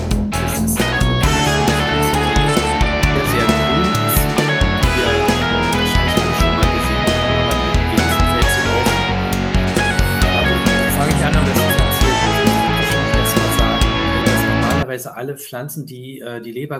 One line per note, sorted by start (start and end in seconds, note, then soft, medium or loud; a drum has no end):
0.00 0.22 E1 medium
0.11 0.31 E3 medium
0.11 0.32 G#3 medium
0.11 kick medium
0.11 closed hi-hat medium
0.32 0.50 E1 medium
0.32 0.53 E3 medium
0.32 0.53 A3 medium
0.32 0.55 C#4 loud
0.32 closed hi-hat medium
0.54 0.73 E1 medium
0.54 0.76 E3 medium
0.54 0.76 A3 medium
0.54 closed hi-hat medium
0.76 0.96 B1 medium
0.76 0.98 B2 medium
0.76 0.98 F#3 medium
0.76 0.99 B3 medium
0.76 snare loud
0.76 closed hi-hat medium
0.81 0.92 D#5 medium
0.91 1.13 B3 medium
0.91 1.14 C4 medium
0.91 1.26 C#5 medium
0.96 1.20 B2 medium
0.96 1.21 F#3 medium
0.96 1.16 D4 medium
0.96 1.17 E4 medium
1.01 1.18 B1 medium
1.01 1.18 F4 medium
1.01 kick medium
1.01 closed hi-hat medium
1.06 1.20 G4 medium
1.06 1.21 A4 medium
1.06 1.22 B4 medium
1.13 1.24 C5 medium
1.13 1.25 D5 medium
1.19 1.38 D2 loud
1.19 1.66 D3 medium
1.19 1.66 F#3 loud
1.19 1.47 A3 loud
1.19 1.46 A4 medium
1.19 1.27 E5 medium
1.19 1.28 F5 medium
1.19 crash loud
1.23 1.45 D4 loud
1.23 4.79 D4 medium
1.23 4.79 E4 medium
1.23 1.43 F#4 loud
1.23 4.80 F#4 medium
1.23 kick loud
1.44 1.61 D2 medium
1.44 1.67 A3 medium
1.44 1.67 D4 medium
1.44 1.68 F#4 medium
1.44 1.67 G#4 medium
1.66 1.83 D2 loud
1.66 3.01 D3 medium
1.66 2.55 F#3 medium
1.66 1.90 A3 medium
1.66 1.89 D4 medium
1.66 1.87 F#4 loud
1.66 1.79 G#4 medium
1.66 snare loud
1.66 ride bell medium
1.79 2.14 A4 medium
1.87 2.35 A3 medium
1.87 2.34 D4 medium
1.87 2.32 F#4 medium
1.91 2.06 D2 medium
2.13 2.28 D2 loud
2.13 2.48 G#4 medium
2.13 ride bell medium
2.33 2.51 D3 medium
2.33 2.55 A3 medium
2.33 2.56 D4 medium
2.33 2.57 F#4 medium
2.33 kick medium
2.47 2.83 A4 medium
2.47 snare soft
2.56 2.73 D2 medium
2.56 3.01 D3 medium
2.56 3.01 F#3 medium
2.56 3.01 A3 medium
2.56 3.02 D4 medium
2.56 3.03 F#4 medium
2.56 snare loud
2.56 ride bell medium
2.81 2.96 D2 medium
2.81 3.03 A3 medium
2.81 3.03 D4 medium
2.81 3.04 F#4 medium
2.81 3.02 D5 loud
2.81 kick medium
3.01 3.18 D2 medium
3.01 3.45 D3 medium
3.01 3.46 F#3 loud
3.01 3.26 A3 medium
3.01 3.25 D4 loud
3.01 3.23 F#4 loud
3.01 3.26 D5 loud
3.01 kick loud
3.01 ride bell medium
3.24 3.41 A1 medium
3.24 3.47 A3 medium
3.24 3.47 D4 medium
3.24 3.47 F#4 medium
3.24 4.12 E5 loud
3.38 snare soft
3.46 3.63 D2 loud
3.46 3.92 D3 medium
3.46 3.93 F#3 medium
3.46 3.72 A3 medium
3.46 3.70 D4 medium
3.46 3.69 F#4 medium
3.46 snare loud
3.46 ride bell medium
3.70 3.85 D2 medium
3.70 4.14 A3 medium
3.70 4.13 D4 medium
3.70 4.11 F#4 medium
3.83 snare soft
3.94 4.09 A2 loud
3.94 ride bell medium
4.12 4.31 D3 medium
4.12 4.36 A3 medium
4.12 4.37 D4 medium
4.12 4.38 F#4 medium
4.17 kick medium
4.28 snare soft
4.36 4.53 D3 loud
4.36 4.82 D3 medium
4.36 4.80 F#3 medium
4.36 4.81 A3 medium
4.36 4.82 D4 medium
4.36 4.82 F#4 medium
4.36 4.49 D5 medium
4.36 snare loud
4.36 ride bell medium
4.49 4.81 C#5 loud
4.60 4.75 F#2 medium
4.60 4.83 A3 medium
4.60 4.82 D4 medium
4.60 4.81 F#4 medium
4.60 kick medium
4.80 4.97 E1 loud
4.80 6.60 E2 medium
4.80 6.61 B2 medium
4.80 5.25 E3 medium
4.80 5.05 B3 medium
4.80 5.04 E4 loud
4.80 8.39 E4 medium
4.80 5.02 G#4 loud
4.80 8.39 G#4 medium
4.80 5.06 B4 medium
4.80 kick loud
4.80 crash loud
4.84 6.62 E3 medium
4.84 5.29 G#3 medium
4.84 8.39 B3 medium
5.02 5.20 E1 medium
5.02 5.26 B3 medium
5.02 5.27 E4 medium
5.02 5.28 G#4 medium
5.02 5.29 G#4 medium
5.25 5.43 E1 medium
5.25 6.15 E3 medium
5.25 5.97 G#3 medium
5.25 5.52 B3 medium
5.25 5.51 E4 medium
5.25 5.49 G#4 medium
5.25 snare loud
5.25 ride bell medium
5.31 5.40 G#4 medium
5.42 5.72 A#4 medium
5.50 5.65 E1 medium
5.50 5.95 B3 medium
5.50 5.94 E4 medium
5.50 5.94 G#4 medium
5.62 snare soft
5.73 5.88 E1 loud
5.73 6.08 B4 loud
5.73 ride bell medium
5.94 6.10 E2 medium
5.94 6.16 G#3 medium
5.94 6.15 B3 medium
5.94 6.16 E4 medium
5.94 6.18 G#4 medium
5.94 kick medium
6.07 6.39 D#5 loud
6.07 snare soft
6.15 6.31 E1 medium
6.15 6.60 E3 medium
6.15 6.41 G#3 medium
6.15 6.62 B3 medium
6.15 6.62 E4 medium
6.15 6.64 G#4 medium
6.15 snare loud
6.15 ride bell medium
6.39 6.55 E1 medium
6.39 6.61 G#3 medium
6.39 6.61 B3 medium
6.39 6.61 E4 medium
6.39 6.63 E5 loud
6.39 kick loud
6.61 6.77 E1 loud
6.61 8.39 E2 medium
6.61 8.41 B2 medium
6.61 7.03 E3 loud
6.61 7.08 G#3 loud
6.61 6.84 B3 medium
6.61 6.83 E4 medium
6.61 6.82 G#4 loud
6.61 6.84 D#5 loud
6.61 kick loud
6.61 ride bell medium
6.65 8.42 E3 loud
6.83 6.98 B1 medium
6.83 7.05 B3 medium
6.83 7.05 E4 medium
6.83 7.06 G#4 medium
6.83 7.71 D#5 medium
7.04 7.22 E1 medium
7.04 7.51 E3 medium
7.04 7.75 G#3 medium
7.04 7.28 B3 medium
7.04 7.27 E4 medium
7.04 7.26 G#4 loud
7.04 snare loud
7.04 ride bell medium
7.27 7.43 E1 medium
7.27 7.73 B3 medium
7.27 7.71 E4 medium
7.27 7.71 G#4 medium
7.51 7.66 B1 loud
7.51 ride bell medium
7.71 7.89 E2 medium
7.71 7.94 B3 soft
7.71 7.95 E4 medium
7.71 7.97 G#4 medium
7.71 kick medium
7.75 7.96 G#3 medium
7.94 8.12 E2 medium
7.94 8.38 E3 medium
7.94 8.19 G#3 medium
7.94 8.39 B3 medium
7.94 8.40 E4 medium
7.94 8.41 G#4 medium
7.94 snare loud
7.94 ride bell medium
7.99 8.11 F#5 loud
8.11 8.44 E5 loud
8.17 8.34 E1 medium
8.17 8.40 G#3 medium
8.17 8.40 B3 medium
8.17 8.39 E4 medium
8.17 kick medium
8.39 8.57 F#1 medium
8.39 10.19 F#2 medium
8.39 10.20 C#3 medium
8.39 8.84 F#3 medium
8.39 8.64 A#3 loud
8.39 11.96 A#3 medium
8.39 8.63 C#4 medium
8.39 11.97 F#4 medium
8.39 8.61 F#4 loud
8.39 11.97 G#4 medium
8.39 8.65 C#5 medium
8.39 kick loud
8.39 crash loud
8.44 10.21 F#3 medium
8.62 8.79 F#1 medium
8.62 8.85 A#3 medium
8.62 8.86 C#4 medium
8.62 8.87 F#4 medium
8.62 8.86 A#4 medium
8.84 9.01 F#1 medium
8.84 9.74 F#3 medium
8.84 9.09 A#3 medium
8.84 9.08 C#4 medium
8.84 9.07 F#4 medium
8.84 9.08 A#4 medium
8.84 snare loud
8.84 ride bell medium
9.07 9.24 F#1 medium
9.07 9.53 A#3 medium
9.07 9.53 C#4 medium
9.07 9.51 F#4 medium
9.31 9.46 F#1 loud
9.31 ride bell medium
9.52 9.69 F#2 medium
9.52 9.75 A#3 medium
9.52 9.76 C#4 medium
9.52 9.76 F#4 medium
9.52 kick medium
9.66 snare soft
9.74 9.91 F#1 medium
9.74 10.18 F#3 medium
9.74 10.20 A#3 medium
9.74 10.21 C#4 medium
9.74 10.21 F#4 medium
9.74 snare loud
9.74 ride bell medium
9.80 9.90 G#5 loud
9.90 10.24 F#5 loud
9.98 10.14 F#1 medium
9.98 10.21 A#3 medium
9.98 10.22 C#4 medium
9.98 10.22 F#4 medium
9.98 kick medium
10.19 10.36 F#1 loud
10.19 11.99 F#2 medium
10.19 11.99 C#3 loud
10.19 10.63 F#3 medium
10.19 10.44 A#3 medium
10.19 10.44 C#4 medium
10.19 10.41 F#4 loud
10.19 10.45 D#5 medium
10.19 kick loud
10.19 ride bell medium
10.25 12.01 F#3 loud
10.41 10.57 C#2 medium
10.41 10.64 A#3 medium
10.41 10.65 C#4 medium
10.41 10.66 F#4 medium
10.41 10.65 C#5 medium
10.64 10.80 F#1 loud
10.64 11.10 F#3 medium
10.64 10.88 A#3 medium
10.64 10.88 C#4 medium
10.64 10.85 F#4 medium
10.64 10.87 C#5 medium
10.64 snare loud
10.64 ride bell medium
10.87 11.03 F#1 medium
10.87 11.33 A#3 medium
10.87 11.33 C#4 medium
10.87 11.30 F#4 medium
11.00 snare soft
11.10 11.25 C#2 loud
11.10 ride bell medium
11.31 11.48 F#2 medium
11.31 11.53 A#3 medium
11.31 11.55 C#4 medium
11.31 11.55 F#4 medium
11.31 kick medium
11.44 snare soft
11.53 11.70 F#2 medium
11.53 11.98 F#3 medium
11.53 11.99 A#3 medium
11.53 12.00 C#4 medium
11.53 12.00 F#4 medium
11.53 snare loud
11.53 ride bell medium
11.59 11.69 D#5 loud
11.69 12.02 C#5 loud
11.78 11.93 F#1 medium
11.78 12.01 A#3 medium
11.78 12.03 C#4 medium
11.78 11.99 F#4 medium
11.78 kick loud
11.98 12.16 A1 medium
11.98 12.42 A2 loud
11.98 12.43 E3 loud
11.98 12.23 A3 loud
11.98 12.22 C#4 loud
11.98 12.20 E4 loud
11.98 12.16 A#4 medium
11.98 kick loud
11.98 crash loud
12.03 12.17 D4 medium
12.03 12.17 F4 medium
12.03 12.25 A4 loud
12.17 14.83 A3 medium
12.17 14.83 C#4 medium
12.17 14.83 E4 medium
12.21 12.37 A1 medium
12.21 12.43 A3 medium
12.21 12.44 C#4 medium
12.21 12.45 E4 medium
12.27 12.68 G#4 loud
12.42 12.59 A1 loud
12.42 13.77 A2 medium
12.42 13.33 E3 medium
12.42 12.69 A3 medium
12.42 12.67 C#4 loud
12.42 12.65 E4 medium
12.47 snare loud
12.47 ride bell medium
12.66 12.82 A1 medium
12.66 13.12 A3 medium
12.66 13.11 C#4 medium
12.66 13.10 E4 medium
12.66 12.92 G#4 medium
12.81 snare soft
12.90 13.05 A1 loud
12.90 14.83 C#5 loud
12.90 ride bell medium
13.10 13.28 A2 medium
13.10 13.34 A3 medium
13.10 13.35 C#4 medium
13.10 13.36 E4 medium
13.10 kick medium
13.26 snare soft
13.34 13.50 A1 loud
13.34 13.77 E3 medium
13.34 13.78 A3 medium
13.34 13.78 C#4 medium
13.34 13.79 E4 medium
13.34 snare loud
13.34 ride bell medium
13.58 13.73 A1 medium
13.58 13.81 A3 medium
13.58 13.81 C#4 medium
13.58 13.82 E4 medium
13.58 kick loud
13.77 14.21 A2 medium
13.77 14.22 E3 medium
13.77 14.03 A3 loud
13.77 14.02 C#4 loud
13.77 14.00 E4 medium
13.81 13.96 A1 loud
13.81 kick loud
13.81 ride bell medium
14.01 14.18 E1 loud
14.01 14.23 A3 medium
14.01 14.24 C#4 medium
14.01 14.24 E4 medium
14.22 14.40 A1 medium
14.22 14.69 A2 medium
14.22 14.69 E3 medium
14.22 14.47 A3 medium
14.22 14.47 C#4 loud
14.22 14.45 E4 medium
14.26 14.83 A2 medium
14.26 14.83 E3 loud
14.26 14.83 A3 loud
14.26 14.83 E4 loud
14.26 snare loud
14.26 ride bell medium
14.46 14.63 A1 medium
14.46 14.83 A3 medium
14.46 14.83 C#4 medium
14.46 14.83 E4 medium
14.61 snare soft
14.70 14.83 E2 medium
14.70 ride bell medium